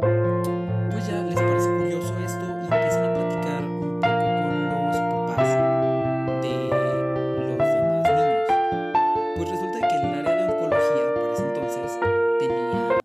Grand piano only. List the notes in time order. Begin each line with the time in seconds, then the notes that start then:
0.03 F4 C5
1.37 F4 C5
2.71 A#4 E5
4.03 A#4 F5
5.38 G4 E5
6.71 D5
7.60 E5
8.05 A4 F5
8.49 G5
8.95 A5
9.83 F5
10.26 E5
10.72 A#4 D5
12.02 A#4
12.90 C5